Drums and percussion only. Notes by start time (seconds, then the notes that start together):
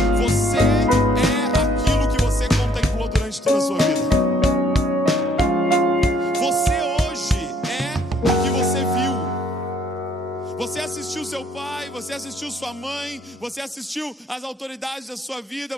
0.28 closed hi-hat
0.60 closed hi-hat
0.91 snare, closed hi-hat
1.23 snare, closed hi-hat
1.55 kick, closed hi-hat
1.87 kick, closed hi-hat
2.19 kick, closed hi-hat
2.50 snare, closed hi-hat
2.83 kick, closed hi-hat
3.15 kick, closed hi-hat
3.48 closed hi-hat
3.79 snare, closed hi-hat
3.96 closed hi-hat
4.12 kick, closed hi-hat
4.44 kick, closed hi-hat
4.76 kick, closed hi-hat
5.08 snare, closed hi-hat
5.39 kick, closed hi-hat
5.72 closed hi-hat
6.03 kick, closed hi-hat
6.35 closed hi-hat
6.66 kick, closed hi-hat
6.99 kick, closed hi-hat
7.31 kick, closed hi-hat
7.63 snare
7.80 high tom
7.96 mid tom
8.12 floor tom
8.27 snare, floor tom, open hi-hat